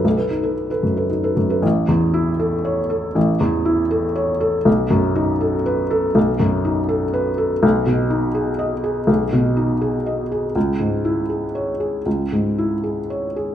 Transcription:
\new Staff \with { instrumentName = "Felt piano" } { \time 3/4 \key a \lydian \tempo 4 = 120 b,,16 <a' b'>16 dis'16 <a' b'>8 <a' b'>16 fis,16 <a' b'>16 dis'16 <a' b'>16 fis,16 <a' b'>16 | a,,8 e,8 e'8 a'8 cis''8 a'8 | a,,8 e,8 e'8 a'8 cis''8 a'8 | b,,8 fis,8 dis'8 a'8 b'8 a'8 |
b,,8 fis,8 dis'8 a'8 b'8 a'8 | b,,8 b,8 dis'8 gis'8 dis''8 gis'8 | b,,8 b,8 dis'8 gis'8 dis''8 gis'8 | cis,8 gis,8 e'8 gis'8 cis''8 gis'8 |
cis,8 gis,8 e'8 gis'8 cis''8 gis'8 | }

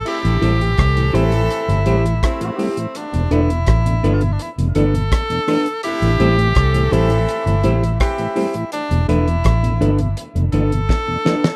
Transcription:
<<
  \new Staff \with { instrumentName = "Clean electric guitar" } { \time 4/4 \key a \minor \tempo 4 = 83 r8 <e' g' c''>16 r8. <e' g' c''>16 r8. <e' g' c''>16 r8. <e' g' c''>16 r16 | r8 <d' a' b'>16 r8. <d' a' b'>16 r8. <d' a' b'>16 r8. <d' a' b'>16 r16 | r8 <e' g' c''>16 r8. <e' g' c''>16 r8. <e' g' c''>16 r8. <e' g' c''>16 r16 | r8 <d' a' b'>16 r8. <d' a' b'>16 r8. <d' a' b'>16 r8. <d' a' b'>16 r16 | }
  \new Staff \with { instrumentName = "Tenor saxophone" } { \time 4/4 \key a \minor g'4. e'4. c'4 | d'8 e'4~ e'32 f'32 e'32 d'32 e'32 r16. a'4. | g'4. e'4. e'4 | d'8 e'4.~ e'32 r16. a'4. | }
  \new Staff \with { instrumentName = "Horn section" } { \time 4/4 \key a \minor <c a e'>8. <e c' g'>16 <e c' a'>4. <e c' g'>16 r16 <c a e'>8. r16 | r1 | <c a e'>8. <e c' g'>16 <e c' a'>4. <c a e'>16 r16 <e c' g'>8. r16 | r1 | }
  \new Staff \with { instrumentName = "Tonewheel organ" } { \clef bass \time 4/4 \key a \minor << { r8 <g a c'>8 r8 <g a c'>8 r8 <g a c'>8 r8 <g a c'>8 | r8 <e a d'>8 r8 <e a d'>8 r8 <e a d'>8 r8 <e a d'>8 | r8 <g a c'>8 r8 <g a c'>8 r8 <g a c'>8 r8 <g a c'>8 | r8 <e a d'>8 r8 <e a d'>8 r8 <e a d'>8 r8 <e a d'>8 | } \\ { r16 <a, e>16 r16 <a, e>16 r16 <a, e>16 r16 <a, e>16 r16 <a, e>16 r16 <a, e>16 r16 <a, e>16 r16 <a, e>16 | r16 <e, b,>16 r16 <e, b,>16 r16 <e, b,>16 r16 <e, b,>16 r16 <e, b,>16 r16 <e, b,>16 r16 <e, b,>16 r8 | r16 <a, e>16 r16 <a, e>16 r16 <a, e>16 r16 <a, e>16 r16 <a, e>16 r16 <a, e>16 r16 <a, e>16 r16 <a, e>16 | r16 <e, b,>16 r16 <e, b,>16 r16 <e, b,>16 r16 <e, b,>16 r16 <e, b,>16 r16 <e, b,>16 r16 <e, b,>16 r8 | } >> }
  \new Staff \with { instrumentName = "Fingered electric bass" } { \clef bass \time 4/4 \key a \minor r16 a,,16 a,,8 c,8 a,,8 r16 g,,16 a,,8 r4 | r16 e,,16 e,,8 a,,8 g,,8 r16 f,,16 g,,8 r4 | r16 a,,16 a,,8 c,8 a,,8 r16 g,,16 a,,8 r4 | r16 e,,16 e,,8 a,,8 g,,8 r16 f,,16 g,,8 r4 | }
  \new DrumStaff \with { instrumentName = "Drums" } \drummode { \time 4/4 cymc16 hh16 hh16 hh16 <hh bd ss>16 hh16 hh16 hh16 hh16 hh16 hh16 hh16 <hh bd ss>16 hh16 hho16 hh16 | hh16 hh16 hh16 hh16 <hh bd ss>16 hh16 hh16 hh16 hh16 hh16 hh16 hh16 <hh bd ss>16 hh16 <hho ss>16 hh16 | hh16 hh16 hh16 hh16 <hh bd ss>16 hh16 hh16 hh16 hh16 hh16 hh16 hh16 <hh bd ss>16 hh16 hho16 hh16 | hh16 hh16 hh16 hh16 <hh bd ss>16 hh16 hh16 hh16 hh16 hh16 hh16 hh16 <bd sn>8 sn16 sn16 | }
>>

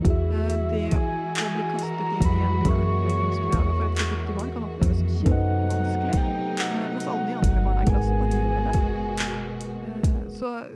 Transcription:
<<
  \new Staff \with { instrumentName = "Soft synth lead" } { \time 6/8 \key gis \minor \tempo 4. = 46 e''4 gis''8 gis''8 ais''8 b''8 | cis'''2~ cis'''8 r8 | fis''4 g''8 fis''4. | gis''2~ gis''8 r8 | }
  \new Staff \with { instrumentName = "Tine electric piano" } { \time 6/8 \key gis \minor <e e' fis' gis' e''>2. | <e fis' gis' ais' e''>2. | <fis dis' a' b' c'' dis''>2. | <gis gis' ais' b' fis''>2. | }
  \new Staff \with { instrumentName = "String section" } { \time 6/8 \key gis \minor << { <e gis fis'>2.~ | <e gis fis'>2. | <c a dis'>2. | <b, gis fis'>2. | } \\ { e'2. | ais2. | b2. | b2. | } >> }
  \new Staff \with { instrumentName = "Fingered electric bass" } { \clef bass \time 6/8 \key gis \minor e,4 r4. eis,8 | fis,4 e,4. eis,8 | fis,4 r4. g,,8 | gis,,4 fis,,4. dis,,8 | }
  \new DrumStaff \with { instrumentName = "Drums" } \drummode { \time 6/8 <hh bd>8 hh8 <hh bd>8 <hc hh>8 hh8 <hh bd>8 | <hh bd>8 hh8 <hh bd>8 <hc hh>8 hh8 <hh bd>8 | <hh bd>8 hh8 <hh bd>8 <hc hh>8 hh8 <hh bd>8 | <hh bd>8 hh8 <hh bd>8 <hc hh>8 hh8 <hh bd>8 | }
>>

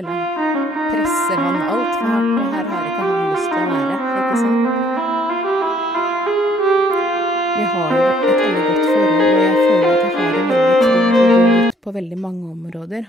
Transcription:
<<
  \new Staff \with { instrumentName = "Violin" } { \time 12/8 \key f \minor \tempo 4. = 61 r1. | r1. | c''8 bes'16 aes'16 bes'8 c''8 aes'16 bes'16 c''8 f'8 aes'16 bes'16 c''8 d''8 c''16 bes'16 aes'8 | }
  \new Staff \with { instrumentName = "Viola" } { \time 12/8 \key f \minor f'8 ees'16 des'16 ees'8 f'8 des'16 ees'16 f'8 bes8 des'16 ees'16 f'8 g'8 f'16 ees'16 des'8 | c'8 bes8 c'8 e'8 f'16 g'16 e'8 f'8 aes'8 g'8 f'4. | c'8 d'8 ees'2 f'8 d'8 c'8 bes4. | }
>>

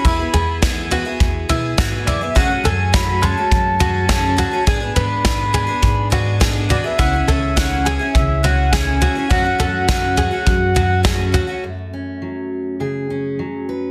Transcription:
<<
  \new Staff \with { instrumentName = "Accordion" } { \time 4/4 \key fis \minor \tempo 4 = 104 b''4 r2 r8 d''16 e''16 | fis''8 gis''8 b''8 a''2~ a''8 | gis''8 b''2 r4 d''16 e''16 | fis''8 e''8 fis''8 gis''8 e''8 fis''8 gis''4 |
fis''2. r4 | r1 | }
  \new Staff \with { instrumentName = "Five-string banjo" } { \time 4/4 \key fis \minor e'8 gis'4 fis'4 e'8 fis'8 e'8 | fis'8 a'4 gis4 fis'8 gis'8 fis'8 | gis'8 b'4 gis'4 fis'8 gis'8 fis'8 | e'8 a'4 gis'4 fis'8 gis'8 fis'8 |
fis'8 a'4 gis'4 fis'8 gis'8 fis'8 | r1 | }
  \new Staff \with { instrumentName = "Twelve-string acoustic guitar" } { \time 4/4 \key fis \minor <e b e' gis'>16 <b e' gis'>16 <e b e' gis'>8 <e b e' gis'>8 <e b e' gis'>16 <b e' gis'>8. <e b e' gis'>8 <e b e' gis'>8 <e b e' gis'>16 <b e' gis'>16 | <fis, cis fis a cis' gis'>16 <fis a cis' gis'>16 <fis a cis' gis'>8 <fis, cis fis a cis' gis'>8 <fis a cis' gis'>16 <fis a cis'>8. <fis a cis' gis'>8 <fis, cis fis a cis' gis'>8 <fis a cis' gis'>16 <fis a cis' gis'>16 | <gis b d' gis'>16 <b d' gis'>16 <gis b d' gis'>8 <gis b d' gis'>8 <gis b d' gis'>16 <b d' gis'>8. <gis b d' gis'>8 <gis b d' gis'>8 <gis b d' gis'>16 <b d' gis'>16 | <cis e cis' e' gis'>16 <cis' e' gis'>16 <e cis' e' gis'>8 <cis e cis' e' gis'>8 <e cis' e' gis'>16 <cis' e' gis'>8. <e cis' e' gis'>8 <cis e cis' e' gis'>8 <e cis' e' gis'>16 <cis' e' gis'>16 |
<fis, cis fis a cis' fis'>16 <fis a cis' fis'>16 <fis a cis' fis'>8 <fis, cis fis a cis' fis'>8 <fis a cis' fis'>16 <fis a cis' fis'>8. <fis a cis' fis'>8 <fis, cis fis a cis' fis'>8 <fis a cis' fis'>16 <fis a cis' fis'>16 | r1 | }
  \new Staff \with { instrumentName = "Steel-string acoustic guitar" } { \time 4/4 \key fis \minor << { r1 | r1 | r1 | r1 |
r1 | a8 cis'4. gis'8 cis'4 b'8 | } \\ { r1 | r1 | r1 | r1 |
r1 | fis,4 fis4 cis4 fis4 | } >> }
  \new Staff \with { instrumentName = "Upright bass" } { \clef bass \time 4/4 \key fis \minor e,8 e,4. e,8 b,8 gis,8 fis,8 | fis,8 fis,4. fis,2 | gis,8 gis,4. gis,2 | cis,8 cis,4. cis,2 |
fis,8 fis,4. fis,2 | r1 | }
  \new DrumStaff \with { instrumentName = "Drums" } \drummode { \time 4/4 <bd tomfh>8 tomfh8 <bd sn tomfh>8 tomfh8 <bd tomfh>8 tomfh8 <bd sn tomfh>8 tomfh8 | <bd tomfh>8 tomfh8 <bd sn tomfh>8 tomfh8 <bd tomfh>8 tomfh8 <bd sn tomfh>8 tomfh8 | <bd tomfh>8 tomfh8 <bd sn tomfh>8 tomfh8 <bd tomfh>8 tomfh8 <bd sn tomfh>8 tomfh8 | <bd tomfh>8 tomfh8 <bd sn tomfh>8 tomfh8 <bd tomfh>8 tomfh8 <bd sn tomfh>8 tomfh8 |
<bd tomfh>8 tomfh8 <bd sn tomfh>8 tomfh8 <bd tomfh>8 tomfh8 <bd sn tomfh>8 tomfh8 | r4 r4 r4 r4 | }
>>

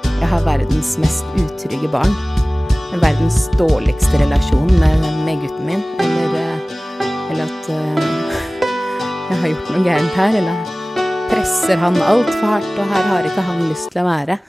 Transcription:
<<
  \new Staff \with { instrumentName = "Upright piano" } { \time 6/8 \key g \major \tempo 4. = 61 r2. | r2. | r2. | g'4 r8 g'4. |
e'4 b'2 | a'4 r8 fis'8 fis'8 e'8 | d'8 e'4 fis'4 r8 | }
  \new Staff \with { instrumentName = "Twelve-string acoustic guitar" } { \time 6/8 \key g \major <g, d g b d' g'>4 <g b d' g'>8 <g, d g b d' g'>4 <g b d' g'>8 | <d a d' fis'>4 <d a d' fis'>8 <d a d' fis'>4 <a d' fis'>8 | <d a d' fis'>4 <d a d' fis'>8 <d a d' fis'>4 <a d' fis'>8 | <g, d g b d' g'>8 <g b d' g'>8 <g b d' g'>8 <g, d g b d' g'>8 <g b d' g'>8 <g b d' g'>8 |
<g, d g b d' g'>8 <g b d' g'>8 <g b d' g'>8 <g, d g b d' g'>8 <g b d' g'>8 <g b d' g'>8 | <d a d' fis'>8 <a d' fis'>8 <d a d' fis'>8 <d a d' fis'>8 <d a d' fis'>8 <a d' fis'>8 | <d a d' fis'>8 <a d' fis'>8 <d a d' fis'>8 <d a d' fis'>8 <d a d' fis'>8 <a d' fis'>8 | }
  \new Staff \with { instrumentName = "Upright bass" } { \clef bass \time 6/8 \key g \major g,,4 g,,16 r16 d,8 r4 | d,4 d,16 r16 a,,8 r4 | d,4 d,16 r4. r16 | r2. |
r2. | r2. | r2. | }
  \new DrumStaff \with { instrumentName = "Drums" } \drummode { \time 6/8 <hh bd>8 hh8 <hh bd>8 <hh sn>8 <hh bd>8 hh8 | <hh bd>8 <hh bd>8 <hh bd>8 <hh bd sn>8 <hh bd>16 bd16 <hh bd>16 bd16 | bd16 bd16 bd16 bd16 bd32 bd32 bd32 bd32 r4. | r4. r4. |
r4. r4. | r4. r4. | r4. r4. | }
>>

